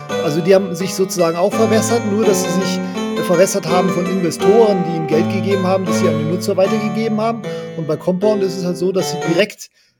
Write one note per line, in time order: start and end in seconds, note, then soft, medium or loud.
0.09 0.66 G#2 medium
0.09 1.48 D4 soft
0.09 1.02 B4 medium
0.80 1.37 G#3 medium
1.19 1.53 E5 medium
1.52 2.09 A2 medium
1.52 2.20 C4 soft
1.52 1.71 D5 medium
1.73 1.89 C5 medium
1.89 2.19 A#4 medium
2.23 2.81 F#3 medium
2.23 3.64 C4 soft
2.23 2.43 A4 medium
2.44 2.61 C5 medium
2.62 2.92 A#4 medium
2.95 3.53 A3 medium
2.95 3.15 A4 medium
3.17 3.33 C5 medium
3.34 3.69 A#4 medium
3.68 4.26 G2 medium
3.68 4.37 A#3 soft
3.68 3.87 C5 medium
3.88 4.06 D5 medium
4.06 4.42 E5 medium
4.40 4.98 G2 medium
4.40 5.08 A#3 soft
4.40 5.34 G4 medium
5.12 5.71 A2 soft
5.12 5.82 A3 soft
5.51 5.82 C5 medium
5.86 6.49 A2 soft
5.86 6.60 A3 soft
5.86 5.95 C#5 medium
5.94 6.01 A#4 medium
6.04 6.66 C#5 medium
6.64 7.28 D3 soft
6.64 8.96 A3 soft
6.64 8.33 D5 medium
7.44 8.07 E3 soft
8.22 8.84 C3 soft
8.99 9.24 D3 soft
8.99 9.19 A4 medium
9.22 9.40 F3 soft
9.22 9.39 A#4 medium